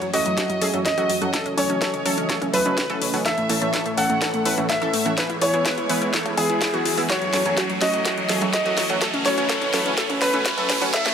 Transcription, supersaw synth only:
0.14 F#3 C#4 A4 E5
0.38 F#3 C#4 A4 E5
0.61 F#3 C#4 A4 E5
0.74 F#3 C#4 A4 E5
0.98 F#3 C#4 A4 E5
1.22 F#3 C#4 A4 F#5
1.34 F#3 C#4 A4 E5
1.58 F#3 C#4 A4 G#5
1.70 F#3 C#4 A4 G#5
1.82 F#3 C#4 A4 G#5
2.06 F#3 C#4 A4 E5
2.30 F#3 C#4 A4 E5
2.54 F#3 C#4 A4 E5
2.66 F#3 C#4 A4 E5
2.90 F#3 C#4 A4 E5
3.14 F#3 C#4 A4 F#5
3.25 E3 C#4 A4 E5
3.50 E3 C#4 A4 A5
3.62 E3 C#4 A4 A5
3.74 E3 C#4 A4 A5
3.98 E3 C#4 A4 E5
4.21 E3 C#4 A4 E5
4.46 E3 C#4 A4 E5
4.58 E3 C#4 A4 E5
4.82 E3 C#4 A4 E5
5.06 E3 C#4 A4 F#5
5.18 E3 B3 G#4 E5
5.42 E3 B3 G#4 G#5
5.54 E3 B3 G#4 G#5
5.66 E3 B3 G#4 G#5
5.90 E3 B3 G#4 E5
6.14 E3 B3 G#4 E5
6.38 E3 B3 G#4 E5
6.74 E3 B3 G#4 G#5
6.98 E3 B3 G#4 E5
7.09 F#3 C#4 A4 E5
7.33 F#3 C#4 A4 G#5
7.46 F#3 C#4 A4 G#5
7.57 F#3 C#4 A4 G#5
7.81 F#3 C#4 A4 E5
8.05 F#3 C#4 A4 E5
8.29 F#3 C#4 A4 E5
8.42 F#3 C#4 A4 E5
8.65 F#3 C#4 A4 E5
8.90 F#3 C#4 A4 F#5
9.01 F#3 C#4 A4 E5
9.25 F#3 C#4 A4 G#5
9.38 F#3 C#4 A4 G#5
9.49 F#3 C#4 A4 G#5
9.73 F#3 C#4 A4 E5
9.97 F#3 C#4 A4 E5
10.21 F#3 C#4 A4 E5
10.34 F#3 C#4 A4 E5
10.58 F#3 C#4 A4 E5
10.82 F#3 C#4 A4 F#5
10.93 E3 C#4 A4 E5

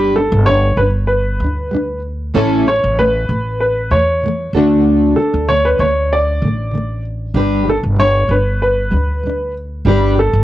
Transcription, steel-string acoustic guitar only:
Already playing: G3 D4 G4 B4
0.15 G3 D4
0.46 G3 D4
0.77 G3 D4
1.41 G3 D4
1.71 G3 D4
2.34 A2 E3 A3 C#4 E4 A4
2.66 A2 E3 A3
2.97 A2 E3 A3
3.28 A2 E3 A3
3.91 A2 E3 A3
4.22 A2 E3 A3
4.55 D3 A3 D4 F#4 A4
5.16 D3 A3
5.48 D3 A3
5.78 D3
5.82 A3
6.41 D3 A3
6.71 D3 A3
7.35 G3 D4 G4 B4
7.65 G3 D4
7.96 G3 D4
8.28 G3 D4
8.91 G3 D4
9.23 G3 D4
9.86 G3 D4 G4 B4
10.17 G3 D4

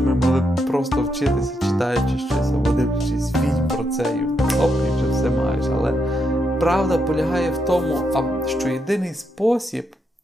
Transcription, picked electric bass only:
Already playing: C2
0.22 F2
1.26 C2
1.62 G2
1.96 C2
2.30 C2
2.82 A#1
3.34 D#2
4.39 C2

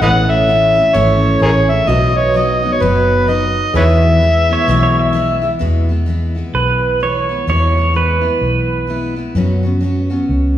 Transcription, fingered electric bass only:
0.01 A1
0.95 G#1
1.41 A1
1.88 B1
2.81 F#1
3.74 E2
4.68 B1
5.61 E2
6.54 B1
7.47 E2
8.41 B1
9.35 F#2
10.29 C#2

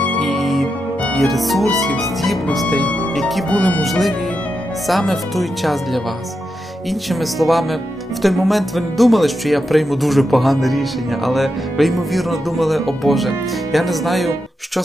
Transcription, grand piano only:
Already playing: F#2 C#3 A#3 C#4
0.01 F#4
0.12 A#4
0.26 C#5
0.37 F#5
0.50 C#5
0.63 A#4
0.75 C#4
0.87 A#3
0.99 C#2
1.11 C#3
1.24 A#3
1.36 E4
1.49 F#4
1.61 A#4
1.73 E5
1.86 F#5
1.98 B1
2.10 F#2
2.22 B3
2.35 D#4
2.48 A#1
2.60 A#2
2.73 C#4
2.85 E4
2.98 G4
3.10 C#5
3.22 E5
3.35 G5
3.47 B1
3.60 F#2
3.72 B3
3.84 D#4
3.96 A#1
4.07 A#2
4.20 C#4
4.33 F#4
4.44 C#4
4.57 C#5
4.70 F#5
4.82 C#5
4.95 G#2
5.08 G#3
5.22 B3
5.35 E4
5.49 F#2
5.62 C#3
5.75 C#4
5.89 F#4
6.02 C#5
6.15 F#4
6.28 F#5
6.41 C#6
6.54 F#5
6.67 C#5
6.80 F#4
6.93 C#4
7.06 B1 B2
7.58 B3 F#4 D#5
8.08 A#1 A#2 C#4 F#4 E5
8.60 B1 B2
9.10 B3 D#4 D#5
9.59 B3 D#4 D#5
10.08 G#1 G#2
10.58 B3 D#4 D#5
11.07 G1 G2 A#3 D#4 C#5
11.56 G#1 G#2
12.06 G#3 D#4 B4
12.54 G#3 D#4 B4
13.03 B1 B2
13.52 G#3 D#4 B4
14.02 G#3 D#4 B4

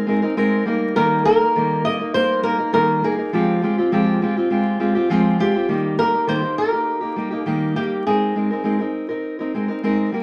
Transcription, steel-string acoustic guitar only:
0.07 G#3 C4 D#4 A#4
0.22 C4 D#4 A#4
0.37 G#3 C4 D#4 A#4
0.65 G3 A#3 D#4 A#4
0.96 D#3 G3 A#3 D#4 A#4
1.25 G3 A#3 D#4 A#4
1.41 A#3 D#4 A#4
1.55 D#3 G3 A#3 D#4 A#4
1.85 G3 A#3 D#4 A#4
2.00 A#3 D#4 A#4
2.14 G3 A#3 D#4 A#4
2.43 G3 A#3 D#4 A#4
2.58 A#3 D#4 A#4
2.73 D#3 G3 A#3 D#4 A#4
3.03 G3 A#3 D#4 A#4
3.17 A#3 D#4 A#4
3.33 F3 G#3 C4 F4 G4
3.62 G#3 C4 F4 G4
3.78 C4 F4 G4
3.92 F3 G#3 C4 F4 G4
4.22 G#3 C4 F4 G4
4.36 C4 F4 G4
4.50 G#3 C4 F4 G4
4.79 G#3 C4 F4 G4
4.95 C4 F4 G4
5.10 F3 G#3 C4 F4 G4
5.39 G#3 C4 F4 G4
5.54 C4 F4 G4
5.68 D#3 G3 A#3 D#4 G4
5.98 G3 A#3 D#4 G4
6.13 A#3 D#4 G4
6.27 D#3 G3 A#3 D#4 G4
6.42 A#3 D#4 G4
6.72 A#3 D#4 G4
7.01 A#3 D#4 G4
7.16 G3 A#3 D#4 G4
7.31 A#3 D#4 G4
7.46 D#3 G3 A#3 D#4 G4
7.75 G3 A#3 D#4 G4
8.06 G#3 C4 D#4 A#4
8.35 G#3 C4 D#4 A#4
8.51 C4 D#4 A#4
8.64 G#3 C4 D#4 A#4
8.79 C4 D#4 A#4
9.09 C4 D#4 A#4
9.39 C4 D#4 A#4
9.54 G#3 C4 D#4 A#4
9.68 C4 D#4 A#4
9.83 G#3 C4 D#4 A#4
10.12 G3 A#3 G4 A#4

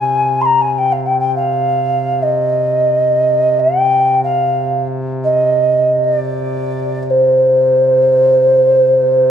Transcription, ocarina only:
Already playing: G#5
0.41 A#5 C6
0.61 G#5
0.78 G5
0.92 F5
1.06 G5
1.19 G5
1.35 F5
2.22 D#5
3.59 G5
4.23 F5
5.23 D#5
6.04 D#5
6.15 D5
7.02 D5
7.10 C5

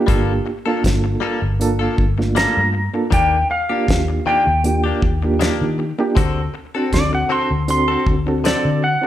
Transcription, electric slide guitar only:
Already playing: F5
2.37 A#5
3.14 G5
3.51 F5
4.27 G5
6.94 D5
7.15 F#5
7.32 C6
7.70 C6
8.46 D5
8.84 F#5

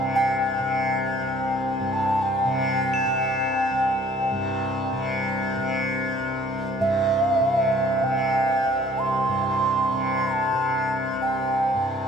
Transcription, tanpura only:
Already playing: C2 G2 C3
0.59 C3
1.20 C2
1.80 G2
2.45 C3
3.06 C3
3.71 C2
4.32 G2
4.93 C3
5.57 C3
6.19 C2
6.80 G2
7.40 C3
8.02 C3
8.66 C2
9.28 G2
9.92 C3
10.53 C3
11.13 C2
11.74 G2

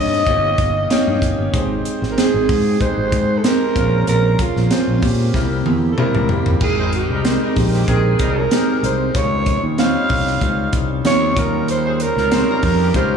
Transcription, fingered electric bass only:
Already playing: G2
0.27 G1
0.58 G1
1.07 G2
1.22 F#1
1.39 G1
1.53 G#1
2.02 G#1
2.34 G#1
2.49 G#2
2.97 G#1
3.12 G#2
3.76 A#1
4.08 A#1
4.56 A#1
4.88 A#1
5.03 A#2
5.34 C2
5.66 E2
6.15 C#2
6.29 F#1
6.47 G1
6.61 G#1
7.10 C2
7.57 A#1
7.88 A#1
8.19 C2
8.83 C2
9.15 C#2
9.64 D#2
10.10 C2
10.41 C#2
10.73 C2
11.04 D#2
11.37 D#2
12.16 C#2
12.63 F2
12.94 C#2

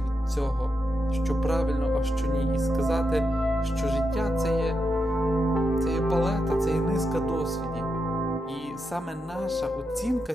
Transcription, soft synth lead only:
0.81 C5
2.69 E5
4.12 B4
4.60 A4
5.55 G4
6.49 A4
9.35 C5
9.86 B4

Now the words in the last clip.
від цього, що правильно, а що ні, і сказати, що життя це є, це є палета, це є низка досвідів. І саме наша оцінка